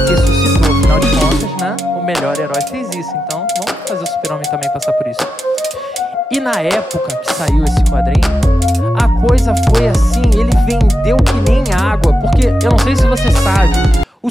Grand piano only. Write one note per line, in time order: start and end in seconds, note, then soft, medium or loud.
0.00 0.26 C#3 loud
0.00 0.07 F#3 medium
0.00 0.46 C#4 loud
0.00 0.46 A#4 medium
0.07 0.82 F#3 medium
0.26 0.63 C#3 medium
0.46 1.40 C#4 loud
0.64 1.20 C#3 medium
0.83 1.40 F#3 medium
1.02 1.40 C#5 medium
1.21 1.40 C#3 medium
13.55 13.92 C#3 medium
13.74 14.03 F3 medium
13.94 14.03 C#3 medium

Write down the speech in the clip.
ressuscitou. Afinal de contas, né? o melhor herói fez isso. Então, vamos fazer o super-homem também passar por isso. E na época que saiu esse quadrinho, a coisa foi assim, ele vendeu que nem água, porque eu não sei se você sabe, o